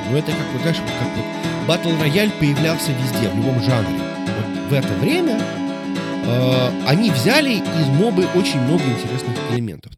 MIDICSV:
0, 0, Header, 1, 2, 480
1, 0, Start_track
1, 0, Tempo, 282486
1, 1487, Time_signature, 4, 2, 24, 8
1, 16256, End_track
2, 0, Start_track
2, 0, Title_t, "Steel-string acoustic guitar"
2, 0, Program_c, 0, 25
2, 45, Note_on_c, 0, 52, 59
2, 64, Note_on_c, 0, 56, 72
2, 75, Note_on_c, 0, 62, 73
2, 82, Note_on_c, 0, 64, 67
2, 298, Note_off_c, 0, 64, 0
2, 312, Note_off_c, 0, 62, 0
2, 319, Note_on_c, 0, 64, 51
2, 324, Note_off_c, 0, 56, 0
2, 328, Note_off_c, 0, 52, 0
2, 332, Note_on_c, 0, 62, 55
2, 344, Note_on_c, 0, 56, 56
2, 348, Note_on_c, 0, 52, 45
2, 506, Note_off_c, 0, 52, 0
2, 512, Note_off_c, 0, 56, 0
2, 515, Note_on_c, 0, 40, 95
2, 517, Note_off_c, 0, 62, 0
2, 522, Note_off_c, 0, 64, 0
2, 526, Note_on_c, 0, 47, 79
2, 526, Note_on_c, 0, 52, 88
2, 532, Note_on_c, 0, 56, 96
2, 537, Note_on_c, 0, 62, 107
2, 542, Note_on_c, 0, 64, 112
2, 790, Note_off_c, 0, 64, 0
2, 803, Note_off_c, 0, 62, 0
2, 808, Note_off_c, 0, 40, 0
2, 810, Note_off_c, 0, 56, 0
2, 810, Note_on_c, 0, 64, 62
2, 813, Note_off_c, 0, 47, 0
2, 813, Note_off_c, 0, 52, 0
2, 823, Note_on_c, 0, 62, 60
2, 831, Note_on_c, 0, 56, 55
2, 842, Note_on_c, 0, 52, 52
2, 969, Note_off_c, 0, 52, 0
2, 985, Note_off_c, 0, 56, 0
2, 989, Note_on_c, 0, 52, 71
2, 998, Note_off_c, 0, 62, 0
2, 1006, Note_off_c, 0, 64, 0
2, 1006, Note_on_c, 0, 56, 76
2, 1018, Note_on_c, 0, 62, 74
2, 1028, Note_on_c, 0, 64, 85
2, 1253, Note_off_c, 0, 64, 0
2, 1268, Note_off_c, 0, 62, 0
2, 1273, Note_on_c, 0, 64, 73
2, 1278, Note_off_c, 0, 56, 0
2, 1283, Note_off_c, 0, 52, 0
2, 1289, Note_on_c, 0, 62, 56
2, 1298, Note_on_c, 0, 56, 56
2, 1310, Note_on_c, 0, 52, 47
2, 1469, Note_off_c, 0, 52, 0
2, 1470, Note_off_c, 0, 56, 0
2, 1473, Note_on_c, 0, 40, 95
2, 1474, Note_off_c, 0, 62, 0
2, 1476, Note_off_c, 0, 64, 0
2, 1478, Note_on_c, 0, 47, 82
2, 1490, Note_on_c, 0, 52, 109
2, 1490, Note_on_c, 0, 56, 102
2, 1494, Note_on_c, 0, 62, 87
2, 1499, Note_on_c, 0, 64, 99
2, 1741, Note_off_c, 0, 64, 0
2, 1753, Note_off_c, 0, 62, 0
2, 1760, Note_off_c, 0, 56, 0
2, 1761, Note_on_c, 0, 64, 67
2, 1764, Note_off_c, 0, 40, 0
2, 1767, Note_off_c, 0, 47, 0
2, 1772, Note_off_c, 0, 52, 0
2, 1773, Note_on_c, 0, 62, 66
2, 1780, Note_on_c, 0, 56, 54
2, 1792, Note_on_c, 0, 52, 47
2, 1926, Note_off_c, 0, 52, 0
2, 1943, Note_off_c, 0, 56, 0
2, 1947, Note_on_c, 0, 52, 69
2, 1950, Note_off_c, 0, 62, 0
2, 1959, Note_off_c, 0, 64, 0
2, 1964, Note_on_c, 0, 56, 67
2, 1971, Note_on_c, 0, 62, 63
2, 1984, Note_on_c, 0, 64, 77
2, 2226, Note_off_c, 0, 64, 0
2, 2236, Note_off_c, 0, 62, 0
2, 2240, Note_off_c, 0, 52, 0
2, 2247, Note_on_c, 0, 64, 51
2, 2248, Note_off_c, 0, 56, 0
2, 2257, Note_on_c, 0, 62, 54
2, 2269, Note_on_c, 0, 56, 57
2, 2278, Note_on_c, 0, 52, 45
2, 2422, Note_off_c, 0, 52, 0
2, 2427, Note_off_c, 0, 56, 0
2, 2430, Note_off_c, 0, 62, 0
2, 2433, Note_on_c, 0, 40, 91
2, 2438, Note_on_c, 0, 47, 101
2, 2441, Note_off_c, 0, 64, 0
2, 2443, Note_on_c, 0, 52, 97
2, 2447, Note_on_c, 0, 56, 101
2, 2451, Note_on_c, 0, 62, 100
2, 2458, Note_on_c, 0, 64, 101
2, 2696, Note_off_c, 0, 64, 0
2, 2708, Note_off_c, 0, 62, 0
2, 2716, Note_on_c, 0, 64, 59
2, 2720, Note_off_c, 0, 56, 0
2, 2722, Note_off_c, 0, 40, 0
2, 2724, Note_off_c, 0, 47, 0
2, 2727, Note_off_c, 0, 52, 0
2, 2728, Note_on_c, 0, 62, 64
2, 2741, Note_on_c, 0, 56, 61
2, 2750, Note_on_c, 0, 52, 54
2, 2884, Note_off_c, 0, 52, 0
2, 2903, Note_off_c, 0, 56, 0
2, 2905, Note_on_c, 0, 52, 66
2, 2910, Note_off_c, 0, 62, 0
2, 2915, Note_off_c, 0, 64, 0
2, 2923, Note_on_c, 0, 56, 80
2, 2930, Note_on_c, 0, 62, 76
2, 2940, Note_on_c, 0, 64, 89
2, 3172, Note_off_c, 0, 64, 0
2, 3190, Note_off_c, 0, 62, 0
2, 3192, Note_on_c, 0, 64, 69
2, 3197, Note_off_c, 0, 52, 0
2, 3198, Note_off_c, 0, 56, 0
2, 3211, Note_on_c, 0, 62, 64
2, 3219, Note_on_c, 0, 56, 56
2, 3228, Note_on_c, 0, 52, 53
2, 3372, Note_off_c, 0, 52, 0
2, 3379, Note_off_c, 0, 56, 0
2, 3379, Note_off_c, 0, 62, 0
2, 3384, Note_on_c, 0, 40, 90
2, 3388, Note_off_c, 0, 64, 0
2, 3392, Note_on_c, 0, 47, 83
2, 3392, Note_on_c, 0, 52, 83
2, 3399, Note_on_c, 0, 56, 83
2, 3399, Note_on_c, 0, 62, 97
2, 3408, Note_on_c, 0, 64, 101
2, 3643, Note_off_c, 0, 64, 0
2, 3648, Note_off_c, 0, 62, 0
2, 3663, Note_off_c, 0, 56, 0
2, 3663, Note_on_c, 0, 64, 57
2, 3668, Note_on_c, 0, 62, 58
2, 3674, Note_off_c, 0, 52, 0
2, 3676, Note_off_c, 0, 40, 0
2, 3679, Note_off_c, 0, 47, 0
2, 3684, Note_on_c, 0, 56, 51
2, 3694, Note_on_c, 0, 52, 49
2, 3838, Note_off_c, 0, 52, 0
2, 3854, Note_off_c, 0, 56, 0
2, 3858, Note_on_c, 0, 52, 66
2, 3860, Note_off_c, 0, 62, 0
2, 3866, Note_off_c, 0, 64, 0
2, 3874, Note_on_c, 0, 56, 77
2, 3881, Note_on_c, 0, 62, 71
2, 3891, Note_on_c, 0, 64, 69
2, 4131, Note_off_c, 0, 64, 0
2, 4144, Note_off_c, 0, 62, 0
2, 4151, Note_on_c, 0, 64, 59
2, 4152, Note_off_c, 0, 52, 0
2, 4155, Note_off_c, 0, 56, 0
2, 4164, Note_on_c, 0, 62, 53
2, 4175, Note_on_c, 0, 56, 55
2, 4181, Note_on_c, 0, 52, 51
2, 4337, Note_off_c, 0, 52, 0
2, 4342, Note_off_c, 0, 56, 0
2, 4345, Note_off_c, 0, 62, 0
2, 4347, Note_on_c, 0, 40, 101
2, 4349, Note_off_c, 0, 64, 0
2, 4352, Note_on_c, 0, 47, 91
2, 4357, Note_on_c, 0, 52, 90
2, 4362, Note_on_c, 0, 56, 90
2, 4366, Note_on_c, 0, 62, 104
2, 4369, Note_on_c, 0, 64, 103
2, 4616, Note_off_c, 0, 64, 0
2, 4629, Note_off_c, 0, 62, 0
2, 4635, Note_off_c, 0, 40, 0
2, 4636, Note_on_c, 0, 64, 66
2, 4638, Note_off_c, 0, 47, 0
2, 4641, Note_off_c, 0, 52, 0
2, 4643, Note_off_c, 0, 56, 0
2, 4649, Note_on_c, 0, 62, 73
2, 4662, Note_on_c, 0, 56, 61
2, 4668, Note_on_c, 0, 52, 53
2, 4802, Note_off_c, 0, 52, 0
2, 4820, Note_off_c, 0, 56, 0
2, 4822, Note_on_c, 0, 52, 74
2, 4827, Note_off_c, 0, 62, 0
2, 4831, Note_off_c, 0, 64, 0
2, 4840, Note_on_c, 0, 56, 69
2, 4848, Note_on_c, 0, 62, 73
2, 4856, Note_on_c, 0, 64, 78
2, 5090, Note_off_c, 0, 64, 0
2, 5104, Note_off_c, 0, 62, 0
2, 5111, Note_on_c, 0, 64, 63
2, 5112, Note_off_c, 0, 52, 0
2, 5116, Note_off_c, 0, 56, 0
2, 5124, Note_on_c, 0, 62, 63
2, 5137, Note_on_c, 0, 56, 67
2, 5146, Note_on_c, 0, 52, 55
2, 5298, Note_off_c, 0, 52, 0
2, 5308, Note_off_c, 0, 64, 0
2, 5312, Note_on_c, 0, 45, 92
2, 5314, Note_off_c, 0, 62, 0
2, 5315, Note_off_c, 0, 56, 0
2, 5319, Note_on_c, 0, 52, 82
2, 5322, Note_on_c, 0, 55, 97
2, 5328, Note_on_c, 0, 61, 91
2, 5334, Note_on_c, 0, 64, 112
2, 5584, Note_off_c, 0, 64, 0
2, 5597, Note_off_c, 0, 45, 0
2, 5597, Note_off_c, 0, 61, 0
2, 5600, Note_off_c, 0, 52, 0
2, 5602, Note_off_c, 0, 55, 0
2, 5605, Note_on_c, 0, 64, 63
2, 5617, Note_on_c, 0, 61, 63
2, 5632, Note_on_c, 0, 55, 51
2, 5789, Note_off_c, 0, 55, 0
2, 5794, Note_off_c, 0, 64, 0
2, 5797, Note_on_c, 0, 52, 63
2, 5801, Note_off_c, 0, 61, 0
2, 5809, Note_on_c, 0, 55, 68
2, 5819, Note_on_c, 0, 61, 69
2, 5828, Note_on_c, 0, 64, 72
2, 6054, Note_off_c, 0, 64, 0
2, 6071, Note_off_c, 0, 61, 0
2, 6074, Note_on_c, 0, 64, 55
2, 6079, Note_off_c, 0, 52, 0
2, 6085, Note_off_c, 0, 55, 0
2, 6091, Note_on_c, 0, 61, 57
2, 6107, Note_on_c, 0, 55, 49
2, 6259, Note_off_c, 0, 55, 0
2, 6265, Note_off_c, 0, 61, 0
2, 6265, Note_on_c, 0, 45, 89
2, 6269, Note_off_c, 0, 64, 0
2, 6271, Note_on_c, 0, 52, 100
2, 6279, Note_on_c, 0, 55, 100
2, 6286, Note_on_c, 0, 61, 105
2, 6288, Note_on_c, 0, 64, 99
2, 6529, Note_off_c, 0, 64, 0
2, 6548, Note_off_c, 0, 61, 0
2, 6550, Note_on_c, 0, 64, 71
2, 6553, Note_off_c, 0, 45, 0
2, 6556, Note_off_c, 0, 52, 0
2, 6560, Note_off_c, 0, 55, 0
2, 6568, Note_on_c, 0, 61, 55
2, 6580, Note_on_c, 0, 55, 54
2, 6736, Note_off_c, 0, 55, 0
2, 6746, Note_off_c, 0, 64, 0
2, 6747, Note_on_c, 0, 52, 65
2, 6749, Note_off_c, 0, 61, 0
2, 6757, Note_on_c, 0, 55, 78
2, 6769, Note_on_c, 0, 61, 73
2, 6779, Note_on_c, 0, 64, 79
2, 7013, Note_off_c, 0, 64, 0
2, 7029, Note_off_c, 0, 61, 0
2, 7033, Note_off_c, 0, 52, 0
2, 7034, Note_on_c, 0, 64, 63
2, 7038, Note_off_c, 0, 55, 0
2, 7050, Note_on_c, 0, 61, 65
2, 7067, Note_on_c, 0, 55, 49
2, 7227, Note_off_c, 0, 55, 0
2, 7228, Note_off_c, 0, 64, 0
2, 7236, Note_off_c, 0, 61, 0
2, 7238, Note_on_c, 0, 45, 89
2, 7245, Note_on_c, 0, 52, 91
2, 7247, Note_on_c, 0, 55, 84
2, 7255, Note_on_c, 0, 61, 86
2, 7259, Note_on_c, 0, 64, 95
2, 7497, Note_off_c, 0, 64, 0
2, 7517, Note_on_c, 0, 64, 59
2, 7519, Note_off_c, 0, 45, 0
2, 7519, Note_off_c, 0, 61, 0
2, 7523, Note_off_c, 0, 52, 0
2, 7524, Note_off_c, 0, 55, 0
2, 7540, Note_on_c, 0, 61, 55
2, 7551, Note_on_c, 0, 55, 53
2, 7697, Note_off_c, 0, 55, 0
2, 7705, Note_off_c, 0, 61, 0
2, 7706, Note_on_c, 0, 52, 57
2, 7710, Note_off_c, 0, 64, 0
2, 7717, Note_on_c, 0, 55, 69
2, 7725, Note_on_c, 0, 61, 66
2, 7737, Note_on_c, 0, 64, 71
2, 7966, Note_off_c, 0, 64, 0
2, 7987, Note_off_c, 0, 61, 0
2, 7987, Note_on_c, 0, 64, 55
2, 7993, Note_off_c, 0, 52, 0
2, 7999, Note_off_c, 0, 55, 0
2, 8007, Note_on_c, 0, 61, 47
2, 8022, Note_on_c, 0, 55, 50
2, 8177, Note_off_c, 0, 55, 0
2, 8185, Note_off_c, 0, 64, 0
2, 8185, Note_on_c, 0, 45, 84
2, 8187, Note_off_c, 0, 61, 0
2, 8193, Note_on_c, 0, 52, 101
2, 8197, Note_on_c, 0, 55, 81
2, 8207, Note_on_c, 0, 61, 98
2, 8207, Note_on_c, 0, 64, 95
2, 8440, Note_off_c, 0, 64, 0
2, 8460, Note_off_c, 0, 61, 0
2, 8461, Note_on_c, 0, 64, 65
2, 8473, Note_off_c, 0, 45, 0
2, 8473, Note_off_c, 0, 55, 0
2, 8477, Note_off_c, 0, 52, 0
2, 8481, Note_on_c, 0, 61, 61
2, 8493, Note_on_c, 0, 55, 53
2, 8656, Note_off_c, 0, 55, 0
2, 8662, Note_off_c, 0, 64, 0
2, 8663, Note_on_c, 0, 52, 70
2, 8666, Note_off_c, 0, 61, 0
2, 8676, Note_on_c, 0, 55, 80
2, 8686, Note_on_c, 0, 61, 70
2, 8697, Note_on_c, 0, 64, 76
2, 8930, Note_off_c, 0, 64, 0
2, 8947, Note_off_c, 0, 61, 0
2, 8951, Note_on_c, 0, 64, 67
2, 8952, Note_off_c, 0, 52, 0
2, 8959, Note_off_c, 0, 55, 0
2, 8967, Note_on_c, 0, 61, 60
2, 8980, Note_on_c, 0, 55, 55
2, 9137, Note_off_c, 0, 55, 0
2, 9144, Note_off_c, 0, 61, 0
2, 9147, Note_on_c, 0, 45, 86
2, 9148, Note_off_c, 0, 64, 0
2, 9153, Note_on_c, 0, 52, 85
2, 9157, Note_on_c, 0, 55, 90
2, 9164, Note_on_c, 0, 61, 92
2, 9165, Note_on_c, 0, 64, 93
2, 9408, Note_off_c, 0, 64, 0
2, 9429, Note_on_c, 0, 64, 65
2, 9434, Note_off_c, 0, 61, 0
2, 9435, Note_off_c, 0, 45, 0
2, 9438, Note_off_c, 0, 52, 0
2, 9440, Note_off_c, 0, 55, 0
2, 9454, Note_on_c, 0, 61, 59
2, 9467, Note_on_c, 0, 55, 53
2, 9619, Note_off_c, 0, 55, 0
2, 9627, Note_off_c, 0, 64, 0
2, 9627, Note_on_c, 0, 52, 59
2, 9631, Note_off_c, 0, 61, 0
2, 9640, Note_on_c, 0, 55, 65
2, 9651, Note_on_c, 0, 61, 66
2, 9662, Note_on_c, 0, 64, 70
2, 9891, Note_off_c, 0, 64, 0
2, 9908, Note_off_c, 0, 61, 0
2, 9911, Note_on_c, 0, 64, 54
2, 9916, Note_off_c, 0, 52, 0
2, 9922, Note_off_c, 0, 55, 0
2, 9928, Note_on_c, 0, 61, 56
2, 9942, Note_on_c, 0, 55, 49
2, 10099, Note_off_c, 0, 55, 0
2, 10104, Note_off_c, 0, 61, 0
2, 10105, Note_on_c, 0, 45, 83
2, 10109, Note_off_c, 0, 64, 0
2, 10114, Note_on_c, 0, 52, 90
2, 10120, Note_on_c, 0, 55, 84
2, 10124, Note_on_c, 0, 61, 100
2, 10128, Note_on_c, 0, 64, 106
2, 10377, Note_off_c, 0, 64, 0
2, 10395, Note_off_c, 0, 45, 0
2, 10395, Note_off_c, 0, 61, 0
2, 10397, Note_on_c, 0, 64, 59
2, 10399, Note_off_c, 0, 52, 0
2, 10402, Note_off_c, 0, 55, 0
2, 10415, Note_on_c, 0, 61, 58
2, 10427, Note_on_c, 0, 55, 48
2, 10581, Note_off_c, 0, 55, 0
2, 10589, Note_on_c, 0, 52, 69
2, 10591, Note_off_c, 0, 61, 0
2, 10593, Note_off_c, 0, 64, 0
2, 10601, Note_on_c, 0, 55, 65
2, 10611, Note_on_c, 0, 61, 72
2, 10621, Note_on_c, 0, 64, 67
2, 10854, Note_off_c, 0, 64, 0
2, 10875, Note_on_c, 0, 64, 60
2, 10876, Note_off_c, 0, 61, 0
2, 10878, Note_off_c, 0, 52, 0
2, 10884, Note_off_c, 0, 55, 0
2, 10897, Note_on_c, 0, 61, 63
2, 10914, Note_on_c, 0, 55, 53
2, 11066, Note_off_c, 0, 55, 0
2, 11067, Note_off_c, 0, 61, 0
2, 11068, Note_on_c, 0, 45, 78
2, 11072, Note_off_c, 0, 64, 0
2, 11075, Note_on_c, 0, 52, 89
2, 11086, Note_on_c, 0, 55, 94
2, 11088, Note_on_c, 0, 61, 80
2, 11094, Note_on_c, 0, 64, 88
2, 11337, Note_off_c, 0, 64, 0
2, 11357, Note_on_c, 0, 64, 62
2, 11358, Note_off_c, 0, 45, 0
2, 11358, Note_off_c, 0, 61, 0
2, 11362, Note_off_c, 0, 52, 0
2, 11367, Note_off_c, 0, 55, 0
2, 11379, Note_on_c, 0, 61, 55
2, 11394, Note_on_c, 0, 55, 57
2, 11542, Note_off_c, 0, 55, 0
2, 11547, Note_on_c, 0, 52, 75
2, 11551, Note_off_c, 0, 61, 0
2, 11554, Note_off_c, 0, 64, 0
2, 11562, Note_on_c, 0, 55, 68
2, 11571, Note_on_c, 0, 61, 76
2, 11585, Note_on_c, 0, 64, 69
2, 11809, Note_off_c, 0, 64, 0
2, 11824, Note_off_c, 0, 61, 0
2, 11830, Note_on_c, 0, 64, 66
2, 11838, Note_off_c, 0, 52, 0
2, 11839, Note_off_c, 0, 55, 0
2, 11844, Note_on_c, 0, 61, 57
2, 11860, Note_on_c, 0, 55, 41
2, 12016, Note_off_c, 0, 55, 0
2, 12020, Note_off_c, 0, 61, 0
2, 12023, Note_on_c, 0, 45, 97
2, 12031, Note_off_c, 0, 64, 0
2, 12031, Note_on_c, 0, 52, 93
2, 12036, Note_on_c, 0, 55, 95
2, 12041, Note_on_c, 0, 61, 95
2, 12049, Note_on_c, 0, 64, 97
2, 12292, Note_off_c, 0, 64, 0
2, 12307, Note_off_c, 0, 61, 0
2, 12313, Note_on_c, 0, 64, 66
2, 12317, Note_off_c, 0, 45, 0
2, 12321, Note_off_c, 0, 52, 0
2, 12323, Note_off_c, 0, 55, 0
2, 12328, Note_on_c, 0, 61, 65
2, 12347, Note_on_c, 0, 55, 56
2, 12510, Note_off_c, 0, 55, 0
2, 12513, Note_off_c, 0, 64, 0
2, 12519, Note_on_c, 0, 52, 66
2, 12521, Note_off_c, 0, 61, 0
2, 12530, Note_on_c, 0, 55, 77
2, 12539, Note_on_c, 0, 61, 73
2, 12546, Note_on_c, 0, 64, 75
2, 12785, Note_off_c, 0, 64, 0
2, 12801, Note_off_c, 0, 61, 0
2, 12805, Note_off_c, 0, 52, 0
2, 12806, Note_on_c, 0, 64, 60
2, 12811, Note_off_c, 0, 55, 0
2, 12821, Note_on_c, 0, 61, 56
2, 12837, Note_on_c, 0, 55, 54
2, 12984, Note_off_c, 0, 55, 0
2, 12988, Note_off_c, 0, 61, 0
2, 12992, Note_off_c, 0, 64, 0
2, 12992, Note_on_c, 0, 45, 87
2, 13000, Note_on_c, 0, 52, 83
2, 13005, Note_on_c, 0, 55, 96
2, 13008, Note_on_c, 0, 61, 91
2, 13013, Note_on_c, 0, 64, 91
2, 13258, Note_off_c, 0, 64, 0
2, 13275, Note_off_c, 0, 61, 0
2, 13278, Note_on_c, 0, 64, 64
2, 13283, Note_off_c, 0, 45, 0
2, 13287, Note_off_c, 0, 52, 0
2, 13289, Note_off_c, 0, 55, 0
2, 13295, Note_on_c, 0, 61, 61
2, 13309, Note_on_c, 0, 55, 47
2, 13463, Note_off_c, 0, 55, 0
2, 13467, Note_off_c, 0, 61, 0
2, 13469, Note_on_c, 0, 52, 64
2, 13477, Note_off_c, 0, 64, 0
2, 13483, Note_on_c, 0, 55, 60
2, 13487, Note_on_c, 0, 61, 70
2, 13498, Note_on_c, 0, 64, 62
2, 13738, Note_off_c, 0, 64, 0
2, 13759, Note_on_c, 0, 64, 52
2, 13760, Note_off_c, 0, 61, 0
2, 13762, Note_off_c, 0, 52, 0
2, 13769, Note_off_c, 0, 55, 0
2, 13780, Note_on_c, 0, 61, 50
2, 13792, Note_on_c, 0, 55, 45
2, 13943, Note_off_c, 0, 55, 0
2, 13949, Note_off_c, 0, 61, 0
2, 13955, Note_off_c, 0, 64, 0
2, 13956, Note_on_c, 0, 45, 89
2, 13962, Note_on_c, 0, 52, 81
2, 13963, Note_on_c, 0, 55, 99
2, 13970, Note_on_c, 0, 61, 94
2, 13975, Note_on_c, 0, 64, 94
2, 14217, Note_off_c, 0, 64, 0
2, 14237, Note_on_c, 0, 64, 66
2, 14238, Note_off_c, 0, 61, 0
2, 14247, Note_off_c, 0, 45, 0
2, 14249, Note_off_c, 0, 52, 0
2, 14250, Note_off_c, 0, 55, 0
2, 14258, Note_on_c, 0, 61, 60
2, 14273, Note_on_c, 0, 55, 53
2, 14424, Note_off_c, 0, 55, 0
2, 14434, Note_on_c, 0, 52, 69
2, 14436, Note_off_c, 0, 61, 0
2, 14439, Note_off_c, 0, 64, 0
2, 14445, Note_on_c, 0, 55, 71
2, 14457, Note_on_c, 0, 61, 77
2, 14467, Note_on_c, 0, 64, 76
2, 14702, Note_off_c, 0, 64, 0
2, 14720, Note_off_c, 0, 61, 0
2, 14722, Note_on_c, 0, 64, 63
2, 14726, Note_off_c, 0, 52, 0
2, 14732, Note_off_c, 0, 55, 0
2, 14740, Note_on_c, 0, 61, 62
2, 14754, Note_on_c, 0, 55, 53
2, 14914, Note_on_c, 0, 50, 82
2, 14917, Note_off_c, 0, 55, 0
2, 14922, Note_off_c, 0, 64, 0
2, 14924, Note_on_c, 0, 57, 95
2, 14926, Note_off_c, 0, 61, 0
2, 14932, Note_on_c, 0, 60, 88
2, 14940, Note_on_c, 0, 66, 99
2, 15184, Note_off_c, 0, 66, 0
2, 15203, Note_off_c, 0, 60, 0
2, 15205, Note_on_c, 0, 66, 60
2, 15207, Note_off_c, 0, 50, 0
2, 15212, Note_off_c, 0, 57, 0
2, 15224, Note_on_c, 0, 60, 60
2, 15241, Note_on_c, 0, 57, 55
2, 15392, Note_off_c, 0, 57, 0
2, 15402, Note_on_c, 0, 50, 59
2, 15404, Note_off_c, 0, 66, 0
2, 15409, Note_off_c, 0, 60, 0
2, 15413, Note_on_c, 0, 57, 70
2, 15430, Note_on_c, 0, 60, 70
2, 15434, Note_on_c, 0, 66, 63
2, 15672, Note_off_c, 0, 66, 0
2, 15690, Note_off_c, 0, 60, 0
2, 15692, Note_on_c, 0, 66, 57
2, 15693, Note_off_c, 0, 50, 0
2, 15698, Note_off_c, 0, 57, 0
2, 15711, Note_on_c, 0, 60, 48
2, 15723, Note_on_c, 0, 57, 43
2, 15878, Note_off_c, 0, 57, 0
2, 15886, Note_off_c, 0, 60, 0
2, 15889, Note_off_c, 0, 66, 0
2, 15894, Note_on_c, 0, 50, 97
2, 15898, Note_on_c, 0, 57, 98
2, 15907, Note_on_c, 0, 60, 87
2, 15911, Note_on_c, 0, 66, 94
2, 16148, Note_off_c, 0, 66, 0
2, 16168, Note_off_c, 0, 60, 0
2, 16168, Note_on_c, 0, 66, 69
2, 16180, Note_off_c, 0, 50, 0
2, 16182, Note_off_c, 0, 57, 0
2, 16188, Note_on_c, 0, 60, 59
2, 16201, Note_on_c, 0, 57, 47
2, 16256, Note_off_c, 0, 57, 0
2, 16256, Note_off_c, 0, 60, 0
2, 16256, Note_off_c, 0, 66, 0
2, 16256, End_track
0, 0, End_of_file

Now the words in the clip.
Ну, это как вот, знаешь, вот как вот Battle Royale появлялся везде, в любом жанре. Вот в это время э, они взяли из мобы очень много интересных элементов.